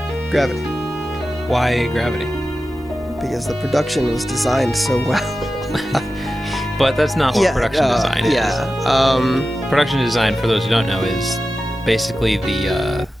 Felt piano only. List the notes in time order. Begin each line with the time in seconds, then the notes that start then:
Already playing: D#4 D#5 F5
0.09 A#4
0.37 F#4
0.65 D#4
1.21 D#5
1.50 F5
1.77 A#4
2.05 F#4
2.34 D#4
2.90 D#5
3.18 F5
3.46 D#5
3.74 B4
4.02 D#4
4.58 G#5
4.86 B5
5.14 D#5
5.42 B4
5.69 D#4
6.26 G#5
6.53 B5
6.81 D#5
7.09 G#5
7.37 B5
7.93 F5
8.22 A#5
8.49 C#5
8.77 A#4
9.05 C#4
9.34 F4
9.62 F5
9.89 A#5
10.18 C#5
10.46 A#4
10.74 C#4
11.02 F4
11.30 F5
11.58 A#5
11.86 C#5
12.14 A#4
12.42 C#4
12.70 F#4
12.97 F#5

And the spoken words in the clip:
Gravity, Why Gravity? because the production was designed so well. But that's not what production uh, design is. Yeah. Um, production design for those who don't know is basically the uh,